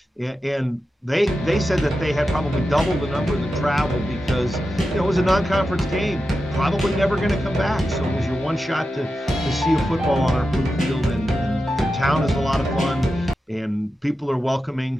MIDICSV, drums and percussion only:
0, 0, Header, 1, 2, 480
1, 0, Start_track
1, 0, Tempo, 500417
1, 1221, Time_signature, 4, 2, 24, 8
1, 12790, End_track
2, 0, Start_track
2, 0, Title_t, "Drums"
2, 1222, Note_on_c, 9, 36, 77
2, 1225, Note_on_c, 9, 43, 61
2, 1318, Note_off_c, 9, 36, 0
2, 1321, Note_off_c, 9, 43, 0
2, 1468, Note_on_c, 9, 43, 71
2, 1564, Note_off_c, 9, 43, 0
2, 1707, Note_on_c, 9, 36, 88
2, 1802, Note_off_c, 9, 36, 0
2, 1831, Note_on_c, 9, 43, 71
2, 1926, Note_off_c, 9, 43, 0
2, 2187, Note_on_c, 9, 36, 88
2, 2188, Note_on_c, 9, 43, 72
2, 2283, Note_off_c, 9, 36, 0
2, 2284, Note_off_c, 9, 43, 0
2, 2424, Note_on_c, 9, 43, 65
2, 2520, Note_off_c, 9, 43, 0
2, 2667, Note_on_c, 9, 36, 92
2, 2670, Note_on_c, 9, 38, 60
2, 2763, Note_off_c, 9, 36, 0
2, 2766, Note_off_c, 9, 38, 0
2, 2786, Note_on_c, 9, 43, 73
2, 2882, Note_off_c, 9, 43, 0
2, 3020, Note_on_c, 9, 47, 60
2, 3116, Note_off_c, 9, 47, 0
2, 3137, Note_on_c, 9, 43, 65
2, 3144, Note_on_c, 9, 36, 76
2, 3233, Note_off_c, 9, 43, 0
2, 3240, Note_off_c, 9, 36, 0
2, 3383, Note_on_c, 9, 43, 68
2, 3479, Note_off_c, 9, 43, 0
2, 3626, Note_on_c, 9, 36, 81
2, 3722, Note_off_c, 9, 36, 0
2, 3741, Note_on_c, 9, 43, 69
2, 3837, Note_off_c, 9, 43, 0
2, 4108, Note_on_c, 9, 36, 91
2, 4109, Note_on_c, 9, 43, 73
2, 4204, Note_off_c, 9, 36, 0
2, 4205, Note_off_c, 9, 43, 0
2, 4349, Note_on_c, 9, 43, 69
2, 4445, Note_off_c, 9, 43, 0
2, 4590, Note_on_c, 9, 36, 92
2, 4590, Note_on_c, 9, 38, 66
2, 4686, Note_off_c, 9, 36, 0
2, 4686, Note_off_c, 9, 38, 0
2, 4710, Note_on_c, 9, 43, 73
2, 4806, Note_off_c, 9, 43, 0
2, 4949, Note_on_c, 9, 47, 61
2, 5045, Note_off_c, 9, 47, 0
2, 5072, Note_on_c, 9, 36, 85
2, 5076, Note_on_c, 9, 43, 64
2, 5168, Note_off_c, 9, 36, 0
2, 5172, Note_off_c, 9, 43, 0
2, 5311, Note_on_c, 9, 43, 73
2, 5407, Note_off_c, 9, 43, 0
2, 5554, Note_on_c, 9, 36, 93
2, 5650, Note_off_c, 9, 36, 0
2, 5681, Note_on_c, 9, 43, 68
2, 5776, Note_off_c, 9, 43, 0
2, 6037, Note_on_c, 9, 36, 97
2, 6042, Note_on_c, 9, 43, 76
2, 6133, Note_off_c, 9, 36, 0
2, 6138, Note_off_c, 9, 43, 0
2, 6276, Note_on_c, 9, 43, 71
2, 6371, Note_off_c, 9, 43, 0
2, 6516, Note_on_c, 9, 36, 91
2, 6517, Note_on_c, 9, 38, 67
2, 6612, Note_off_c, 9, 36, 0
2, 6613, Note_off_c, 9, 38, 0
2, 6641, Note_on_c, 9, 43, 71
2, 6737, Note_off_c, 9, 43, 0
2, 6883, Note_on_c, 9, 47, 64
2, 6979, Note_off_c, 9, 47, 0
2, 6998, Note_on_c, 9, 36, 85
2, 7000, Note_on_c, 9, 43, 64
2, 7094, Note_off_c, 9, 36, 0
2, 7096, Note_off_c, 9, 43, 0
2, 7240, Note_on_c, 9, 43, 74
2, 7240, Note_on_c, 9, 47, 68
2, 7336, Note_off_c, 9, 43, 0
2, 7336, Note_off_c, 9, 47, 0
2, 7473, Note_on_c, 9, 36, 91
2, 7569, Note_off_c, 9, 36, 0
2, 7591, Note_on_c, 9, 43, 74
2, 7687, Note_off_c, 9, 43, 0
2, 7710, Note_on_c, 9, 47, 63
2, 7806, Note_off_c, 9, 47, 0
2, 8904, Note_on_c, 9, 36, 83
2, 8904, Note_on_c, 9, 43, 69
2, 8904, Note_on_c, 9, 49, 74
2, 9000, Note_off_c, 9, 36, 0
2, 9000, Note_off_c, 9, 43, 0
2, 9000, Note_off_c, 9, 49, 0
2, 9385, Note_on_c, 9, 36, 95
2, 9386, Note_on_c, 9, 47, 67
2, 9480, Note_off_c, 9, 36, 0
2, 9482, Note_off_c, 9, 47, 0
2, 9625, Note_on_c, 9, 43, 73
2, 9721, Note_off_c, 9, 43, 0
2, 9744, Note_on_c, 9, 43, 74
2, 9840, Note_off_c, 9, 43, 0
2, 9863, Note_on_c, 9, 43, 81
2, 9864, Note_on_c, 9, 36, 90
2, 9959, Note_off_c, 9, 43, 0
2, 9960, Note_off_c, 9, 36, 0
2, 10105, Note_on_c, 9, 36, 86
2, 10201, Note_off_c, 9, 36, 0
2, 10219, Note_on_c, 9, 43, 74
2, 10315, Note_off_c, 9, 43, 0
2, 10345, Note_on_c, 9, 38, 68
2, 10441, Note_off_c, 9, 38, 0
2, 10586, Note_on_c, 9, 36, 90
2, 10586, Note_on_c, 9, 43, 78
2, 10681, Note_off_c, 9, 43, 0
2, 10682, Note_off_c, 9, 36, 0
2, 10822, Note_on_c, 9, 43, 72
2, 10824, Note_on_c, 9, 36, 81
2, 10918, Note_off_c, 9, 43, 0
2, 10920, Note_off_c, 9, 36, 0
2, 11305, Note_on_c, 9, 36, 92
2, 11308, Note_on_c, 9, 47, 67
2, 11401, Note_off_c, 9, 36, 0
2, 11404, Note_off_c, 9, 47, 0
2, 11541, Note_on_c, 9, 43, 73
2, 11636, Note_off_c, 9, 43, 0
2, 11665, Note_on_c, 9, 43, 83
2, 11761, Note_off_c, 9, 43, 0
2, 11782, Note_on_c, 9, 43, 78
2, 11784, Note_on_c, 9, 36, 100
2, 11878, Note_off_c, 9, 43, 0
2, 11880, Note_off_c, 9, 36, 0
2, 12022, Note_on_c, 9, 36, 95
2, 12118, Note_off_c, 9, 36, 0
2, 12134, Note_on_c, 9, 43, 74
2, 12230, Note_off_c, 9, 43, 0
2, 12259, Note_on_c, 9, 38, 70
2, 12355, Note_off_c, 9, 38, 0
2, 12499, Note_on_c, 9, 43, 76
2, 12500, Note_on_c, 9, 36, 98
2, 12595, Note_off_c, 9, 43, 0
2, 12596, Note_off_c, 9, 36, 0
2, 12739, Note_on_c, 9, 36, 81
2, 12740, Note_on_c, 9, 43, 67
2, 12790, Note_off_c, 9, 36, 0
2, 12790, Note_off_c, 9, 43, 0
2, 12790, End_track
0, 0, End_of_file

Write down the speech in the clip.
and, they they said that they had probably double the number that traveled because you know it was a non-conference game, probably never going to come back. So it was your one shot to to see a football on our blue field, and and the town is a lot of fun, and people are welcoming.